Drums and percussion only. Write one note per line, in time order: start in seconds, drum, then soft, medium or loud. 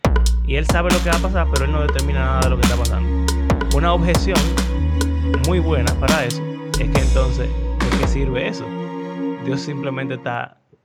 0.05 kick loud
0.16 cross-stick medium
0.26 closed hi-hat medium
0.69 kick loud
0.69 closed hi-hat medium
0.91 snare loud
1.13 cross-stick medium
1.13 snare medium
1.13 closed hi-hat medium
1.56 cross-stick medium
1.56 closed hi-hat medium
1.89 cross-stick medium
1.99 closed hi-hat medium
2.42 kick medium
2.42 closed hi-hat medium
2.64 snare loud
2.85 closed hi-hat medium
3.28 cross-stick medium
3.28 closed hi-hat medium
3.50 kick loud
3.61 cross-stick medium
3.71 closed hi-hat medium
4.15 kick loud
4.15 closed hi-hat medium
4.36 snare loud
4.58 cross-stick medium
4.58 snare medium
4.58 closed hi-hat medium
5.01 cross-stick medium
5.01 closed hi-hat medium
5.34 cross-stick medium
5.44 closed hi-hat medium
5.87 kick medium
5.87 closed hi-hat medium
6.09 snare loud
6.30 closed hi-hat medium
6.74 cross-stick medium
6.74 closed hi-hat medium
6.95 kick loud
6.95 crash medium
7.82 snare medium
7.93 snare medium
8.03 kick medium